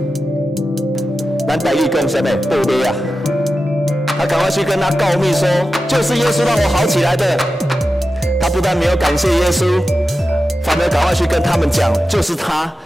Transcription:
Already playing: C3 G3 D4 E4 C5
0.15 closed hi-hat
0.25 D5
0.36 C5
0.55 C3 G3 D4 B4, closed hi-hat
0.60 E4
0.77 C5, closed hi-hat
0.98 closed hi-hat
1.09 D5
1.19 closed hi-hat
1.39 E5, closed hi-hat
1.59 C3 G3 D4 C5, closed hi-hat
1.63 E4
1.81 closed hi-hat
1.91 C5
2.02 D5, closed hi-hat
2.20 C3 G3 D4 C5
2.24 E4
2.43 D5, closed hi-hat
2.61 C3 G3 D4, closed hi-hat
2.66 E4
2.74 C5
2.84 closed hi-hat
3.03 C3 G3 D4 B4
3.08 E4
3.23 D3 A3 E4 D5, closed hi-hat
3.28 F4
3.47 closed hi-hat
3.57 E5
3.67 D5
3.86 D3 A3 E4 C5, closed hi-hat
3.91 F4
4.09 D5, clap, closed hi-hat
4.29 closed hi-hat
4.39 E5, clap
4.50 closed hi-hat
4.71 F5, closed hi-hat
4.88 D3 A3 E4 D5, closed hi-hat
4.93 F4
5.12 closed hi-hat
5.22 D5
5.32 E5, closed hi-hat
5.51 D3 A3 E4 D5
5.56 G4
5.74 E5, clap, closed hi-hat, reverse cymbal
5.93 D3 A3 E4, clap, closed hi-hat
5.97 F4
6.02 C5, closed hi-hat
6.09 closed hi-hat
6.15 D5, closed hi-hat
6.22 clap, closed hi-hat
6.29 closed hi-hat
6.34 D3 A3 E4
6.39 F4
6.57 C2 C5, closed hi-hat, crash
6.78 E3, open hi-hat
6.87 C3 D5
6.98 C5
7.19 B4, closed hi-hat
7.39 C5, clap, closed hi-hat
7.60 C3, closed hi-hat
7.71 D5, clap
7.81 C2, closed hi-hat
8.01 E5, closed hi-hat
8.22 C2 C5, closed hi-hat
8.43 open hi-hat
8.53 C5
8.64 E3 D5, closed hi-hat
8.74 C2
8.84 C2 C5
9.05 D5, clap, closed hi-hat
9.26 C2, closed hi-hat
9.36 C5
9.46 E2, closed hi-hat
9.57 G2
9.67 B4
9.88 D2 D5, closed hi-hat
10.09 D3, open hi-hat
10.19 D2 E5
10.29 D5
10.50 C5, closed hi-hat
10.71 D5, clap, closed hi-hat
10.91 D2, closed hi-hat
11.02 E5, clap
11.12 D2, closed hi-hat
11.33 F5, closed hi-hat
11.43 D3
11.53 D2 D5, closed hi-hat
11.74 F2, open hi-hat
11.84 D5
11.95 E5, closed hi-hat
12.15 D2 D5

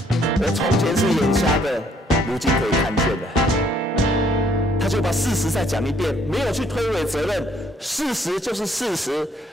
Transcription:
0.10 A#2 E3, muted clean electric guitar stroke, snare, closed hi-hat
0.21 E3 A#3 D4 A4, closed hi-hat, high conga, shekere
0.36 G3, muted clean electric guitar stroke, kick, shekere
0.46 G2 G3, muted clean electric guitar stroke, closed hi-hat, high conga, shekere
0.60 A#3 C4 G4, muted fingered electric bass stroke, muted clean electric guitar stroke
0.70 A#2 E3 A#3 D4 E4 G4, snare, closed hi-hat, high conga, shekere
0.85 D3, snare, shekere
0.96 E3 A3 A#3 C4 G4, snare, closed hi-hat, high conga, shekere
1.10 muted clean electric guitar stroke, snare, closed hi-hat, high conga
1.21 D3 G3 A#3 D4 E4 G4, muted clean electric guitar stroke, closed hi-hat, low conga, shekere
1.36 E3 A#3 C4, kick, snare, closed hi-hat, shekere
1.46 G1 D3 E3 G3 A#3 D4 E4 G4, kick, snare, high conga, shekere
2.10 G1 D3 E3 G3 A#3 D4 E4 G4, kick, snare, high conga, shekere
2.47 G1 C3 E3 G3 A#3 C4 E4 G4, kick, snare, high conga, shekere
2.72 G1 C3 E3 G3 A#3 C4 E4 G4, kick, snare, high conga, shekere
2.97 G1 C3 E3 G3 A#3 C4 E4 G4, kick, snare, high conga, shekere
3.36 G1 C3 E3 G3 A#3 C4 E4 G4, kick, snare, high conga, shekere
3.44 G1 E3 A#3 D4, kick, low conga
3.49 G2 A#3 D4 E4 A4, snare, shekere
3.54 A4
3.94 G1 G2 E3 A#3 D4, low conga
3.98 A#3 D4 E4, kick, crash, shekere
4.02 A4

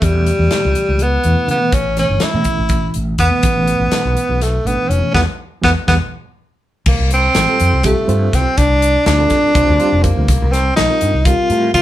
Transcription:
0.02 E2 G3, kick, closed hi-hat
0.14 B2 E3 A3 C#4
0.26 closed hi-hat
0.39 E2
0.51 snare, closed hi-hat
0.65 C#2
0.75 closed hi-hat
0.89 C#2
0.99 B3, closed hi-hat
1.24 E2 B2 E3 A3 E4, closed hi-hat
1.48 C#3 B3, closed hi-hat
1.60 B2 E3 A3 B3
1.72 A1 C#4, kick, closed hi-hat
1.97 B2 E3 A3 C#4, snare, closed hi-hat
2.09 G1
2.20 E4, snare, closed hi-hat
2.34 A2 B2 E3 A3 C#4
2.44 kick, closed hi-hat
2.59 A1
2.69 kick, closed hi-hat
2.94 A1, closed hi-hat
3.18 E2 B3, kick, closed hi-hat
3.30 B2 E3 A3 B3
3.43 A1, kick, closed hi-hat
3.55 B2 E3 A3 C#4
3.67 closed hi-hat
3.80 A1
3.92 snare, closed hi-hat
4.05 B1
4.17 closed hi-hat
4.29 B1
4.41 A3, snare, closed hi-hat
4.65 A1 B2 E3 A3 B3 D4, closed hi-hat
4.89 F1 C#4, closed hi-hat
5.02 B2 E3 A3 C#4
5.13 E2 E3 G3 B3, kick, snare
5.61 E2 E3 G3 B3, kick, snare
5.87 E2 E3 G3 B3, kick, snare
6.86 C2 A#3, kick, crash
6.99 C2
7.11 C4, closed hi-hat
7.35 A1, snare, closed hi-hat
7.47 G3 C4 F4 A4
7.60 F2, closed hi-hat
7.73 C2
7.83 G3 A3 C4 F4 G4, kick, closed hi-hat
8.07 G2 G3 C4 F4 C5, closed hi-hat
8.33 C2 C4, kick, snare, closed hi-hat
8.57 C2 D4, kick, closed hi-hat
8.82 closed hi-hat
9.06 D2 D4, snare, closed hi-hat
9.18 G3 C4 F4 A4
9.30 kick, snare, closed hi-hat
9.44 muted fretless electric bass stroke
9.55 C2 G3 C4 F4 C5, kick, closed hi-hat
9.69 D2
9.80 G3 C4 F4 C5, closed hi-hat
9.92 F1
10.03 A#3, kick, closed hi-hat
10.17 D2
10.28 C2, kick, closed hi-hat
10.42 C2
10.52 C4, snare, closed hi-hat
10.76 A#1 D#4, snare, closed hi-hat
10.89 G3 C4 F4 A#4
11.01 G2, closed hi-hat
11.14 C2
11.25 G3 C4 F4 A#4, kick, closed hi-hat
11.50 A2 G3 C4 F4 A#4, closed hi-hat
11.74 C2 F4, kick, snare, closed hi-hat

